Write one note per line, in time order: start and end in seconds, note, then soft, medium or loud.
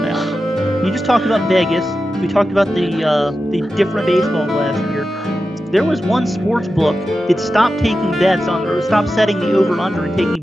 0.00 0.53 A1 medium
0.00 0.55 A2 medium
0.00 0.53 F3 medium
0.00 0.53 C4 medium
0.00 0.35 D4 medium
0.00 0.54 E4 medium
0.34 0.87 C4 medium
0.56 1.31 G1 loud
0.56 1.58 G2 medium
0.56 1.08 F3 medium
0.56 1.09 A#3 medium
0.56 1.09 D4 medium
0.85 1.38 D4 loud
1.35 1.60 A#1 medium
1.35 2.09 G3 medium
1.35 2.09 A#3 medium
1.35 2.09 E4 medium
1.35 2.14 E4 medium
1.61 1.85 C2 medium
1.61 2.62 C3 medium
1.88 2.61 G2 medium
2.13 2.47 G3 medium
2.13 2.47 A#3 medium
2.13 2.47 E4 medium
2.65 2.89 D2 medium
2.65 3.66 D3 medium
2.65 2.87 A3 medium
2.65 2.87 C4 medium
2.65 2.87 F4 medium
2.91 3.65 A3 medium
2.91 3.65 C4 medium
2.91 3.65 F4 medium
3.16 3.65 D2 medium
3.68 4.42 A1 medium
3.68 4.70 A2 soft
3.68 4.17 A3 soft
3.68 3.97 A3 medium
3.68 4.17 C4 medium
3.68 4.17 F4 medium
3.96 4.25 C4 loud
4.21 4.69 A3 medium
4.21 4.69 C4 medium
4.21 4.48 D4 medium
4.21 4.69 F4 medium
4.46 4.71 A#1 medium
4.46 4.77 E4 medium
4.72 4.96 A1 loud
4.72 5.74 A2 medium
4.72 5.06 G3 medium
4.72 5.06 C4 medium
4.72 5.07 D#4 medium
4.72 5.52 D#4 medium
5.24 5.73 A1 medium
5.24 5.74 G3 medium
5.24 5.74 C4 medium
5.24 5.75 D#4 medium
5.76 6.50 G#1 medium
5.76 6.77 G#2 medium
5.76 5.92 F#3 medium
5.76 5.92 C4 medium
5.76 5.92 F4 medium
6.02 6.78 F#3 medium
6.02 6.78 C4 medium
6.02 6.78 F4 medium
6.54 6.78 G#1 loud
6.79 7.05 G1 medium
6.79 7.81 G3 medium
6.79 7.02 A#3 medium
6.79 7.02 F4 medium
6.79 7.02 A4 medium
6.84 7.06 D4 medium
7.06 7.38 F3 medium
7.06 7.80 A#3 medium
7.06 7.80 F4 medium
7.06 7.80 A4 medium
7.32 7.80 G1 medium
7.32 7.60 A3 medium
7.62 7.90 D4 medium
7.84 8.58 D2 medium
7.84 8.85 D3 medium
7.84 8.18 A#3 medium
7.84 8.12 E4 medium
7.84 8.18 F4 soft
7.84 8.18 A4 medium
8.12 8.41 F4 loud
8.37 8.70 A#3 medium
8.37 8.64 E4 medium
8.37 8.70 F4 medium
8.37 8.70 A4 medium
8.62 8.86 G1 loud
8.62 8.93 C4 medium
8.88 9.12 A#1 medium
8.88 9.89 A#2 medium
8.88 9.35 F3 medium
8.88 9.36 G#3 medium
8.88 9.36 D4 medium
8.88 9.10 D4 medium
9.09 9.28 E4 medium
9.26 9.43 D4 medium
9.39 9.88 A#1 medium
9.39 10.13 F3 medium
9.39 10.13 G#3 medium
9.39 9.70 C4 medium
9.39 10.14 D4 medium
9.68 9.96 G#3 medium
9.91 10.35 F2 medium
9.91 10.21 G3 medium
10.17 10.35 F3 medium
10.17 10.35 G#3 medium
10.17 10.35 A#3 medium
10.17 10.35 D4 medium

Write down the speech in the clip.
now. You just talked about Vegas. We talked about the uh, the different baseballs last year. There was one sports book that stopped taking bets on or stopped setting the over under and taking